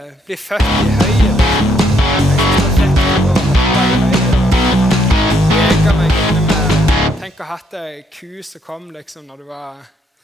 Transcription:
0.60 C#1 C#2 G#2 C#3, kick, open hi-hat
0.80 C#1 C#2 G#2
0.99 C#1 C#2 G#2, snare, open hi-hat
1.19 C#1 C#2 G#2, kick
1.39 C#1 C#2 G#2 C#3, kick, open hi-hat
1.59 C#1 C#2 G#2
1.78 F1 C#2 G#2, snare, open hi-hat
1.99 F#1 F#2 C#3 F#3, kick
2.17 F#1 F#2 C#3, open hi-hat
2.37 F#1 F#2 C#3 F#3
2.56 F#1 F#2 C#3, snare, open hi-hat
2.77 F#1 F#2 C#3, kick
2.96 F#1 F#2 C#3 F#3, kick, open hi-hat
3.15 F#1 F#2 C#3
3.35 C2 F#2 C#3, snare, open hi-hat
3.55 B1 B2 F#3 B3, kick
3.74 B1 B2 F#3 B3, open hi-hat
3.93 B1 B2 F#3
4.13 B1 B2 F#3, snare, open hi-hat
4.32 B1 B2 F#3, kick
4.51 B1 B2 F#3 B3, kick, open hi-hat
4.71 B1 B2 F#3
4.91 B1 B2 F#3, snare, open hi-hat
5.10 G#1 G#2 D#3 G#3, kick
5.30 G#1 G#2 D#3, open hi-hat
5.50 G#1 G#2 D#3 G#3
5.70 G#1 G#2 D#3, snare, open hi-hat
5.90 G#1 G#2 D#3, kick
6.10 G#1 G#2 D#3 G#3, kick, open hi-hat
6.29 G#1 G#2 D#3
6.49 G#1 G#2 D#3, snare, open hi-hat
6.69 G#1 G#2 D#3, snare
6.88 C#1 C#2 G#2 C#3 G#3 F4, kick, crash

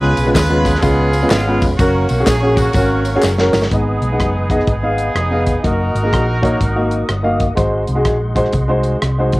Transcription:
Already playing: C#2 C#3 G#3 B3 C#4 F4 G#4 B4 C#5 F5 B5
0.17 B1, ride, tambourine
0.25 G#3 B3 C#4 F4 B4
0.32 D#2 F4 G#4 B4, kick
0.36 snare, clap, ride, tambourine
0.50 G#3 B3 C#4 F4 B4
0.65 kick, snare, ride, tambourine
0.75 snare
0.79 C#2 G#3 B3 C#4 F4 G#4 B4, kick, ride, tambourine
1.13 ride, tambourine
1.22 G#3 B3 C#4 F4 B4
1.29 G#1 G#3 B3 F4, snare, clap, ride, tambourine
1.47 G#3 B3 C#4 F4 B4
1.62 F1, kick, ride, tambourine
1.77 F#1 A#3 C#4 F#4 A#4 F#5 C#6, kick, ride, tambourine
1.81 A#4
2.09 B1, ride, tambourine
2.20 C#4 F#4 G#4
2.26 A#1 G#4, kick, snare, clap, ride, tambourine
2.42 C#4 F#4 G#4
2.56 A#3 C#4 F#4, kick, ride, tambourine
2.73 G#1 C#4 F#4 A#4, kick, ride, tambourine
3.05 ride, tambourine
3.16 C#4 F#4 G#4
3.23 F#1, snare, clap, tambourine
3.38 C#4 F#4 A#4, snare
3.53 G1, snare, tambourine
3.62 snare
3.70 G#1 G#2 B3 D#4 G#4 B4 D#5 G#5 D#6, kick, closed hi-hat
4.02 B1, closed hi-hat
4.12 B3 D#4 G#4 F#5
4.20 F#1, kick, cross-stick, closed hi-hat
4.50 B3 D#4 G#4 D#5, kick, cross-stick, closed hi-hat
4.60 cross-stick
4.67 G#1 B3 D#4 G#4, kick, closed hi-hat
4.83 B3 D#4 G#4 F5
4.98 closed hi-hat
5.15 F1, cross-stick, closed hi-hat
5.31 B3 D#4 G#4 F5
5.46 kick, closed hi-hat
5.63 F#1 A#3 D#4 F#4 A#4 D#5 F#5, kick, closed hi-hat
5.95 G#1, closed hi-hat
6.03 A#3 D#4 F#4 G#4
6.13 A#1, kick, cross-stick, closed hi-hat
6.42 A#3 D#4 F#4 C#5, kick, closed hi-hat
6.61 G#1, kick, closed hi-hat
6.76 A#3 D#4 F#4 A#4
6.91 closed hi-hat
7.09 G1, cross-stick, closed hi-hat
7.23 A#3 D#4 F#4 F5
7.40 kick, closed hi-hat
7.55 G#1 G#2 G#3 D#4 F#4 G#4 C5 C6, kick, closed hi-hat
7.87 C2, closed hi-hat
7.95 G#3 D#4 F#4 G#4
8.05 A#1, kick, cross-stick, closed hi-hat
8.35 G#3 D#4 F#4 C5, kick, closed hi-hat
8.45 cross-stick
8.53 C2, kick, closed hi-hat
8.68 G#3 D#4 F#4 C5
8.83 closed hi-hat
9.02 C2, cross-stick, closed hi-hat
9.18 G#3 D#4 F#4 C5
9.32 kick, closed hi-hat

